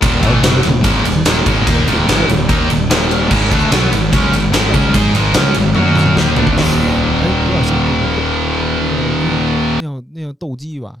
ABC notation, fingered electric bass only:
X:1
M:4/4
L:1/8
Q:1/4=147
K:Ab
V:1 name="Fingered electric bass" clef=bass
E,,, =A,,, _G,,, E,,, _A,,, E,,, E,,, A,,, | E,, E,,, A,,, E,,, E,, E,,, E,,,2 | A,,, =D,, _C,, A,,, _D,, A,,, A,,, D,, | A,, A,,, D,, A,,, _G,,2 E,, =D,, |
E,,,8- | E,,,8 |]